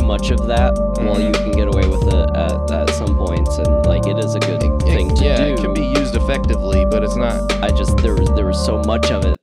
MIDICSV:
0, 0, Header, 1, 5, 480
1, 0, Start_track
1, 0, Key_signature, -2, "minor"
1, 0, Tempo, 384615
1, 713, Time_signature, 4, 2, 24, 8
1, 11669, End_track
2, 0, Start_track
2, 0, Title_t, "Vibraphone"
2, 0, Program_c, 0, 11
2, 0, Note_on_c, 0, 72, 75
2, 3, Note_on_c, 0, 84, 63
2, 444, Note_off_c, 0, 72, 0
2, 449, Note_off_c, 0, 84, 0
2, 474, Note_on_c, 0, 74, 84
2, 484, Note_on_c, 0, 86, 59
2, 693, Note_off_c, 0, 74, 0
2, 699, Note_off_c, 0, 86, 0
2, 715, Note_on_c, 0, 74, 105
2, 726, Note_on_c, 0, 86, 80
2, 1059, Note_off_c, 0, 74, 0
2, 1065, Note_off_c, 0, 86, 0
2, 1079, Note_on_c, 0, 72, 76
2, 1089, Note_on_c, 0, 84, 57
2, 1183, Note_off_c, 0, 72, 0
2, 1188, Note_off_c, 0, 84, 0
2, 1191, Note_on_c, 0, 74, 79
2, 1201, Note_on_c, 0, 86, 68
2, 1537, Note_off_c, 0, 74, 0
2, 1542, Note_off_c, 0, 86, 0
2, 1558, Note_on_c, 0, 74, 77
2, 1568, Note_on_c, 0, 86, 58
2, 1890, Note_off_c, 0, 74, 0
2, 1896, Note_off_c, 0, 86, 0
2, 1913, Note_on_c, 0, 72, 82
2, 1922, Note_on_c, 0, 84, 64
2, 2364, Note_off_c, 0, 72, 0
2, 2369, Note_off_c, 0, 84, 0
2, 2390, Note_on_c, 0, 70, 76
2, 2400, Note_on_c, 0, 82, 58
2, 2611, Note_off_c, 0, 70, 0
2, 2617, Note_off_c, 0, 82, 0
2, 2631, Note_on_c, 0, 74, 91
2, 2641, Note_on_c, 0, 86, 72
2, 2977, Note_off_c, 0, 74, 0
2, 2982, Note_off_c, 0, 86, 0
2, 2998, Note_on_c, 0, 72, 76
2, 3008, Note_on_c, 0, 84, 61
2, 3102, Note_off_c, 0, 72, 0
2, 3108, Note_off_c, 0, 84, 0
2, 3110, Note_on_c, 0, 74, 79
2, 3120, Note_on_c, 0, 86, 62
2, 3456, Note_off_c, 0, 74, 0
2, 3462, Note_off_c, 0, 86, 0
2, 3479, Note_on_c, 0, 74, 85
2, 3489, Note_on_c, 0, 86, 64
2, 3583, Note_off_c, 0, 74, 0
2, 3588, Note_off_c, 0, 86, 0
2, 3832, Note_on_c, 0, 72, 76
2, 3842, Note_on_c, 0, 84, 61
2, 4284, Note_off_c, 0, 72, 0
2, 4289, Note_off_c, 0, 84, 0
2, 4313, Note_on_c, 0, 74, 88
2, 4323, Note_on_c, 0, 86, 66
2, 4533, Note_off_c, 0, 74, 0
2, 4538, Note_off_c, 0, 86, 0
2, 4549, Note_on_c, 0, 74, 110
2, 4560, Note_on_c, 0, 86, 77
2, 4896, Note_off_c, 0, 74, 0
2, 4902, Note_off_c, 0, 86, 0
2, 4920, Note_on_c, 0, 72, 78
2, 4930, Note_on_c, 0, 84, 65
2, 5023, Note_off_c, 0, 72, 0
2, 5028, Note_off_c, 0, 84, 0
2, 5029, Note_on_c, 0, 74, 82
2, 5039, Note_on_c, 0, 86, 68
2, 5376, Note_off_c, 0, 74, 0
2, 5381, Note_off_c, 0, 86, 0
2, 5398, Note_on_c, 0, 74, 71
2, 5408, Note_on_c, 0, 86, 58
2, 5730, Note_off_c, 0, 74, 0
2, 5736, Note_off_c, 0, 86, 0
2, 5752, Note_on_c, 0, 72, 88
2, 5761, Note_on_c, 0, 84, 65
2, 6203, Note_off_c, 0, 72, 0
2, 6208, Note_off_c, 0, 84, 0
2, 6233, Note_on_c, 0, 69, 75
2, 6243, Note_on_c, 0, 81, 63
2, 6453, Note_off_c, 0, 69, 0
2, 6458, Note_off_c, 0, 81, 0
2, 6473, Note_on_c, 0, 74, 94
2, 6482, Note_on_c, 0, 86, 66
2, 6818, Note_off_c, 0, 74, 0
2, 6823, Note_off_c, 0, 86, 0
2, 6839, Note_on_c, 0, 72, 75
2, 6849, Note_on_c, 0, 84, 62
2, 6942, Note_off_c, 0, 72, 0
2, 6948, Note_off_c, 0, 84, 0
2, 6953, Note_on_c, 0, 74, 80
2, 6963, Note_on_c, 0, 86, 64
2, 7298, Note_off_c, 0, 74, 0
2, 7303, Note_off_c, 0, 86, 0
2, 7322, Note_on_c, 0, 74, 85
2, 7331, Note_on_c, 0, 86, 68
2, 7424, Note_off_c, 0, 74, 0
2, 7429, Note_off_c, 0, 86, 0
2, 7672, Note_on_c, 0, 72, 73
2, 7682, Note_on_c, 0, 84, 62
2, 8123, Note_off_c, 0, 72, 0
2, 8129, Note_off_c, 0, 84, 0
2, 8152, Note_on_c, 0, 74, 83
2, 8163, Note_on_c, 0, 86, 59
2, 8372, Note_off_c, 0, 74, 0
2, 8378, Note_off_c, 0, 86, 0
2, 8394, Note_on_c, 0, 74, 110
2, 8404, Note_on_c, 0, 86, 77
2, 8739, Note_off_c, 0, 74, 0
2, 8744, Note_off_c, 0, 86, 0
2, 8760, Note_on_c, 0, 72, 78
2, 8770, Note_on_c, 0, 84, 58
2, 8863, Note_off_c, 0, 72, 0
2, 8869, Note_off_c, 0, 84, 0
2, 8871, Note_on_c, 0, 74, 83
2, 8881, Note_on_c, 0, 86, 67
2, 9217, Note_off_c, 0, 74, 0
2, 9222, Note_off_c, 0, 86, 0
2, 9238, Note_on_c, 0, 74, 75
2, 9249, Note_on_c, 0, 86, 60
2, 9571, Note_off_c, 0, 74, 0
2, 9576, Note_off_c, 0, 86, 0
2, 9593, Note_on_c, 0, 72, 82
2, 9603, Note_on_c, 0, 84, 62
2, 10044, Note_off_c, 0, 72, 0
2, 10050, Note_off_c, 0, 84, 0
2, 10070, Note_on_c, 0, 70, 79
2, 10080, Note_on_c, 0, 82, 57
2, 10291, Note_off_c, 0, 70, 0
2, 10297, Note_off_c, 0, 82, 0
2, 10311, Note_on_c, 0, 74, 90
2, 10321, Note_on_c, 0, 86, 74
2, 10657, Note_off_c, 0, 74, 0
2, 10662, Note_off_c, 0, 86, 0
2, 10678, Note_on_c, 0, 72, 83
2, 10688, Note_on_c, 0, 84, 62
2, 10782, Note_off_c, 0, 72, 0
2, 10787, Note_off_c, 0, 84, 0
2, 10791, Note_on_c, 0, 74, 79
2, 10801, Note_on_c, 0, 86, 62
2, 11137, Note_off_c, 0, 74, 0
2, 11142, Note_off_c, 0, 86, 0
2, 11159, Note_on_c, 0, 74, 84
2, 11169, Note_on_c, 0, 86, 63
2, 11263, Note_off_c, 0, 74, 0
2, 11268, Note_off_c, 0, 86, 0
2, 11513, Note_on_c, 0, 72, 73
2, 11523, Note_on_c, 0, 84, 61
2, 11669, Note_off_c, 0, 72, 0
2, 11669, Note_off_c, 0, 84, 0
2, 11669, End_track
3, 0, Start_track
3, 0, Title_t, "Harp"
3, 0, Program_c, 1, 46
3, 0, Note_on_c, 1, 55, 89
3, 0, Note_on_c, 1, 57, 78
3, 0, Note_on_c, 1, 58, 82
3, 0, Note_on_c, 1, 62, 89
3, 213, Note_off_c, 1, 55, 0
3, 228, Note_on_c, 1, 55, 86
3, 696, Note_off_c, 1, 55, 0
3, 711, Note_on_c, 1, 55, 102
3, 946, Note_off_c, 1, 57, 0
3, 951, Note_on_c, 1, 57, 79
3, 1026, Note_off_c, 1, 58, 0
3, 1171, Note_off_c, 1, 55, 0
3, 1186, Note_on_c, 1, 55, 79
3, 1434, Note_on_c, 1, 58, 82
3, 1659, Note_off_c, 1, 55, 0
3, 1674, Note_on_c, 1, 55, 87
3, 1912, Note_off_c, 1, 62, 0
3, 1917, Note_on_c, 1, 62, 86
3, 2136, Note_off_c, 1, 55, 0
3, 2151, Note_on_c, 1, 55, 86
3, 2634, Note_on_c, 1, 50, 103
3, 2695, Note_off_c, 1, 55, 0
3, 2871, Note_on_c, 1, 54, 78
3, 3096, Note_off_c, 1, 50, 0
3, 3111, Note_on_c, 1, 50, 81
3, 3175, Note_off_c, 1, 54, 0
3, 3342, Note_off_c, 1, 57, 0
3, 3347, Note_on_c, 1, 57, 78
3, 3422, Note_off_c, 1, 58, 0
3, 3578, Note_off_c, 1, 50, 0
3, 3593, Note_on_c, 1, 50, 94
3, 3827, Note_off_c, 1, 62, 0
3, 3832, Note_on_c, 1, 62, 94
3, 4067, Note_off_c, 1, 50, 0
3, 4082, Note_on_c, 1, 50, 85
3, 4533, Note_off_c, 1, 50, 0
3, 4548, Note_on_c, 1, 50, 103
3, 4790, Note_on_c, 1, 54, 83
3, 5012, Note_off_c, 1, 50, 0
3, 5027, Note_on_c, 1, 50, 84
3, 5095, Note_off_c, 1, 54, 0
3, 5267, Note_off_c, 1, 57, 0
3, 5272, Note_on_c, 1, 57, 78
3, 5496, Note_off_c, 1, 50, 0
3, 5511, Note_on_c, 1, 50, 77
3, 5747, Note_off_c, 1, 62, 0
3, 5752, Note_on_c, 1, 62, 86
3, 5980, Note_off_c, 1, 50, 0
3, 5995, Note_on_c, 1, 50, 82
3, 6475, Note_on_c, 1, 55, 92
3, 6535, Note_off_c, 1, 50, 0
3, 6704, Note_off_c, 1, 57, 0
3, 6709, Note_on_c, 1, 57, 76
3, 6940, Note_off_c, 1, 55, 0
3, 6955, Note_on_c, 1, 55, 87
3, 7190, Note_on_c, 1, 58, 83
3, 7413, Note_off_c, 1, 55, 0
3, 7428, Note_on_c, 1, 55, 88
3, 7672, Note_off_c, 1, 62, 0
3, 7677, Note_on_c, 1, 62, 88
3, 7893, Note_off_c, 1, 55, 0
3, 7908, Note_on_c, 1, 55, 84
3, 8378, Note_off_c, 1, 55, 0
3, 8393, Note_on_c, 1, 55, 103
3, 8627, Note_off_c, 1, 57, 0
3, 8632, Note_on_c, 1, 57, 80
3, 8707, Note_off_c, 1, 58, 0
3, 8855, Note_off_c, 1, 55, 0
3, 8870, Note_on_c, 1, 55, 78
3, 9116, Note_on_c, 1, 58, 84
3, 9341, Note_off_c, 1, 55, 0
3, 9356, Note_on_c, 1, 55, 85
3, 9593, Note_off_c, 1, 62, 0
3, 9598, Note_on_c, 1, 62, 88
3, 9816, Note_off_c, 1, 55, 0
3, 9831, Note_on_c, 1, 55, 86
3, 10314, Note_on_c, 1, 50, 102
3, 10375, Note_off_c, 1, 55, 0
3, 10551, Note_on_c, 1, 54, 80
3, 10776, Note_off_c, 1, 50, 0
3, 10791, Note_on_c, 1, 50, 82
3, 10855, Note_off_c, 1, 54, 0
3, 11023, Note_off_c, 1, 57, 0
3, 11028, Note_on_c, 1, 57, 83
3, 11103, Note_off_c, 1, 58, 0
3, 11259, Note_off_c, 1, 50, 0
3, 11274, Note_on_c, 1, 50, 93
3, 11508, Note_off_c, 1, 62, 0
3, 11513, Note_on_c, 1, 62, 94
3, 11669, Note_off_c, 1, 50, 0
3, 11669, Note_off_c, 1, 57, 0
3, 11669, Note_off_c, 1, 62, 0
3, 11669, End_track
4, 0, Start_track
4, 0, Title_t, "808-style bass"
4, 0, Program_c, 2, 38
4, 0, Note_on_c, 2, 31, 106
4, 233, Note_on_c, 2, 33, 97
4, 251, Note_off_c, 2, 31, 0
4, 353, Note_off_c, 2, 33, 0
4, 359, Note_on_c, 2, 31, 106
4, 599, Note_on_c, 2, 33, 101
4, 618, Note_off_c, 2, 31, 0
4, 707, Note_off_c, 2, 33, 0
4, 712, Note_on_c, 2, 31, 106
4, 1864, Note_off_c, 2, 31, 0
4, 1913, Note_on_c, 2, 31, 106
4, 2143, Note_off_c, 2, 31, 0
4, 2153, Note_on_c, 2, 43, 102
4, 2271, Note_off_c, 2, 43, 0
4, 2279, Note_on_c, 2, 31, 100
4, 2510, Note_off_c, 2, 31, 0
4, 2518, Note_on_c, 2, 43, 105
4, 2625, Note_off_c, 2, 43, 0
4, 2632, Note_on_c, 2, 38, 104
4, 3592, Note_on_c, 2, 39, 101
4, 3611, Note_off_c, 2, 38, 0
4, 3719, Note_on_c, 2, 38, 102
4, 3738, Note_off_c, 2, 39, 0
4, 3827, Note_off_c, 2, 38, 0
4, 3833, Note_on_c, 2, 38, 107
4, 4186, Note_off_c, 2, 38, 0
4, 4200, Note_on_c, 2, 38, 100
4, 4538, Note_off_c, 2, 38, 0
4, 4553, Note_on_c, 2, 38, 108
4, 4783, Note_off_c, 2, 38, 0
4, 4792, Note_on_c, 2, 45, 106
4, 5714, Note_off_c, 2, 45, 0
4, 5754, Note_on_c, 2, 38, 108
4, 5984, Note_off_c, 2, 38, 0
4, 5993, Note_on_c, 2, 38, 101
4, 6345, Note_off_c, 2, 38, 0
4, 6359, Note_on_c, 2, 38, 101
4, 6468, Note_off_c, 2, 38, 0
4, 6473, Note_on_c, 2, 31, 107
4, 7625, Note_off_c, 2, 31, 0
4, 7673, Note_on_c, 2, 31, 105
4, 7912, Note_on_c, 2, 33, 97
4, 7931, Note_off_c, 2, 31, 0
4, 8033, Note_off_c, 2, 33, 0
4, 8040, Note_on_c, 2, 31, 108
4, 8279, Note_on_c, 2, 33, 101
4, 8298, Note_off_c, 2, 31, 0
4, 8387, Note_off_c, 2, 33, 0
4, 8392, Note_on_c, 2, 31, 104
4, 9544, Note_off_c, 2, 31, 0
4, 9593, Note_on_c, 2, 31, 107
4, 9823, Note_off_c, 2, 31, 0
4, 9833, Note_on_c, 2, 43, 105
4, 9952, Note_off_c, 2, 43, 0
4, 9959, Note_on_c, 2, 31, 101
4, 10190, Note_off_c, 2, 31, 0
4, 10199, Note_on_c, 2, 43, 103
4, 10308, Note_off_c, 2, 43, 0
4, 10313, Note_on_c, 2, 38, 103
4, 11273, Note_on_c, 2, 39, 102
4, 11292, Note_off_c, 2, 38, 0
4, 11400, Note_on_c, 2, 38, 101
4, 11419, Note_off_c, 2, 39, 0
4, 11507, Note_off_c, 2, 38, 0
4, 11514, Note_on_c, 2, 38, 103
4, 11669, Note_off_c, 2, 38, 0
4, 11669, End_track
5, 0, Start_track
5, 0, Title_t, "Drums"
5, 237, Note_on_c, 9, 42, 70
5, 359, Note_on_c, 9, 36, 89
5, 362, Note_off_c, 9, 42, 0
5, 473, Note_on_c, 9, 42, 76
5, 484, Note_off_c, 9, 36, 0
5, 597, Note_off_c, 9, 42, 0
5, 711, Note_on_c, 9, 42, 91
5, 712, Note_on_c, 9, 36, 112
5, 836, Note_off_c, 9, 42, 0
5, 837, Note_off_c, 9, 36, 0
5, 949, Note_on_c, 9, 42, 63
5, 1074, Note_off_c, 9, 42, 0
5, 1191, Note_on_c, 9, 42, 83
5, 1316, Note_off_c, 9, 42, 0
5, 1427, Note_on_c, 9, 46, 64
5, 1552, Note_off_c, 9, 46, 0
5, 1671, Note_on_c, 9, 38, 119
5, 1676, Note_on_c, 9, 42, 96
5, 1677, Note_on_c, 9, 39, 95
5, 1796, Note_off_c, 9, 38, 0
5, 1801, Note_off_c, 9, 42, 0
5, 1802, Note_off_c, 9, 39, 0
5, 1911, Note_on_c, 9, 42, 84
5, 1913, Note_on_c, 9, 36, 97
5, 2035, Note_off_c, 9, 42, 0
5, 2038, Note_off_c, 9, 36, 0
5, 2153, Note_on_c, 9, 36, 90
5, 2157, Note_on_c, 9, 42, 69
5, 2277, Note_off_c, 9, 36, 0
5, 2278, Note_on_c, 9, 38, 62
5, 2279, Note_on_c, 9, 36, 89
5, 2281, Note_off_c, 9, 42, 0
5, 2393, Note_on_c, 9, 46, 55
5, 2403, Note_off_c, 9, 38, 0
5, 2404, Note_off_c, 9, 36, 0
5, 2517, Note_off_c, 9, 46, 0
5, 2518, Note_on_c, 9, 36, 97
5, 2631, Note_on_c, 9, 42, 87
5, 2632, Note_off_c, 9, 36, 0
5, 2632, Note_on_c, 9, 36, 112
5, 2756, Note_off_c, 9, 42, 0
5, 2757, Note_off_c, 9, 36, 0
5, 3111, Note_on_c, 9, 42, 83
5, 3236, Note_off_c, 9, 42, 0
5, 3347, Note_on_c, 9, 42, 81
5, 3472, Note_off_c, 9, 42, 0
5, 3592, Note_on_c, 9, 38, 118
5, 3596, Note_on_c, 9, 42, 99
5, 3598, Note_on_c, 9, 39, 92
5, 3717, Note_off_c, 9, 38, 0
5, 3721, Note_off_c, 9, 42, 0
5, 3723, Note_off_c, 9, 39, 0
5, 3831, Note_on_c, 9, 42, 85
5, 3833, Note_on_c, 9, 36, 103
5, 3956, Note_off_c, 9, 42, 0
5, 3958, Note_off_c, 9, 36, 0
5, 4077, Note_on_c, 9, 42, 69
5, 4200, Note_on_c, 9, 36, 88
5, 4202, Note_off_c, 9, 42, 0
5, 4313, Note_on_c, 9, 42, 75
5, 4324, Note_off_c, 9, 36, 0
5, 4438, Note_off_c, 9, 42, 0
5, 4552, Note_on_c, 9, 42, 91
5, 4553, Note_on_c, 9, 36, 109
5, 4677, Note_off_c, 9, 36, 0
5, 4677, Note_off_c, 9, 42, 0
5, 4789, Note_on_c, 9, 42, 64
5, 4792, Note_on_c, 9, 36, 96
5, 4914, Note_off_c, 9, 42, 0
5, 4917, Note_off_c, 9, 36, 0
5, 5032, Note_on_c, 9, 42, 84
5, 5157, Note_off_c, 9, 42, 0
5, 5268, Note_on_c, 9, 42, 90
5, 5392, Note_off_c, 9, 42, 0
5, 5512, Note_on_c, 9, 38, 114
5, 5517, Note_on_c, 9, 42, 97
5, 5518, Note_on_c, 9, 39, 93
5, 5637, Note_off_c, 9, 38, 0
5, 5641, Note_off_c, 9, 42, 0
5, 5643, Note_off_c, 9, 39, 0
5, 5751, Note_on_c, 9, 42, 87
5, 5753, Note_on_c, 9, 36, 97
5, 5876, Note_off_c, 9, 42, 0
5, 5878, Note_off_c, 9, 36, 0
5, 5993, Note_on_c, 9, 36, 96
5, 5998, Note_on_c, 9, 42, 69
5, 6118, Note_off_c, 9, 36, 0
5, 6119, Note_on_c, 9, 36, 87
5, 6122, Note_off_c, 9, 42, 0
5, 6233, Note_on_c, 9, 46, 54
5, 6244, Note_off_c, 9, 36, 0
5, 6358, Note_off_c, 9, 46, 0
5, 6359, Note_on_c, 9, 36, 96
5, 6472, Note_on_c, 9, 42, 89
5, 6473, Note_off_c, 9, 36, 0
5, 6473, Note_on_c, 9, 36, 112
5, 6597, Note_off_c, 9, 36, 0
5, 6597, Note_off_c, 9, 42, 0
5, 6951, Note_on_c, 9, 42, 86
5, 7076, Note_off_c, 9, 42, 0
5, 7188, Note_on_c, 9, 42, 81
5, 7312, Note_off_c, 9, 42, 0
5, 7432, Note_on_c, 9, 38, 121
5, 7437, Note_on_c, 9, 42, 92
5, 7438, Note_on_c, 9, 39, 92
5, 7557, Note_off_c, 9, 38, 0
5, 7562, Note_off_c, 9, 42, 0
5, 7563, Note_off_c, 9, 39, 0
5, 7671, Note_on_c, 9, 42, 85
5, 7673, Note_on_c, 9, 36, 98
5, 7796, Note_off_c, 9, 42, 0
5, 7798, Note_off_c, 9, 36, 0
5, 7918, Note_on_c, 9, 42, 74
5, 8039, Note_on_c, 9, 36, 90
5, 8043, Note_off_c, 9, 42, 0
5, 8154, Note_on_c, 9, 42, 75
5, 8164, Note_off_c, 9, 36, 0
5, 8278, Note_off_c, 9, 42, 0
5, 8392, Note_on_c, 9, 36, 108
5, 8392, Note_on_c, 9, 42, 88
5, 8517, Note_off_c, 9, 36, 0
5, 8517, Note_off_c, 9, 42, 0
5, 8630, Note_on_c, 9, 42, 65
5, 8755, Note_off_c, 9, 42, 0
5, 8872, Note_on_c, 9, 42, 87
5, 8997, Note_off_c, 9, 42, 0
5, 9108, Note_on_c, 9, 46, 65
5, 9232, Note_off_c, 9, 46, 0
5, 9352, Note_on_c, 9, 38, 120
5, 9357, Note_on_c, 9, 42, 94
5, 9358, Note_on_c, 9, 39, 93
5, 9477, Note_off_c, 9, 38, 0
5, 9481, Note_off_c, 9, 42, 0
5, 9483, Note_off_c, 9, 39, 0
5, 9591, Note_on_c, 9, 42, 88
5, 9593, Note_on_c, 9, 36, 101
5, 9716, Note_off_c, 9, 42, 0
5, 9718, Note_off_c, 9, 36, 0
5, 9833, Note_on_c, 9, 36, 97
5, 9837, Note_on_c, 9, 42, 73
5, 9958, Note_off_c, 9, 36, 0
5, 9959, Note_on_c, 9, 36, 90
5, 9959, Note_on_c, 9, 38, 62
5, 9962, Note_off_c, 9, 42, 0
5, 10073, Note_on_c, 9, 46, 54
5, 10084, Note_off_c, 9, 36, 0
5, 10084, Note_off_c, 9, 38, 0
5, 10198, Note_off_c, 9, 46, 0
5, 10199, Note_on_c, 9, 36, 100
5, 10312, Note_off_c, 9, 36, 0
5, 10312, Note_on_c, 9, 36, 114
5, 10312, Note_on_c, 9, 42, 90
5, 10437, Note_off_c, 9, 36, 0
5, 10437, Note_off_c, 9, 42, 0
5, 10792, Note_on_c, 9, 42, 85
5, 10917, Note_off_c, 9, 42, 0
5, 11027, Note_on_c, 9, 42, 82
5, 11152, Note_off_c, 9, 42, 0
5, 11272, Note_on_c, 9, 38, 117
5, 11277, Note_on_c, 9, 42, 99
5, 11278, Note_on_c, 9, 39, 93
5, 11397, Note_off_c, 9, 38, 0
5, 11401, Note_off_c, 9, 42, 0
5, 11403, Note_off_c, 9, 39, 0
5, 11511, Note_on_c, 9, 42, 86
5, 11513, Note_on_c, 9, 36, 101
5, 11636, Note_off_c, 9, 42, 0
5, 11638, Note_off_c, 9, 36, 0
5, 11669, End_track
0, 0, End_of_file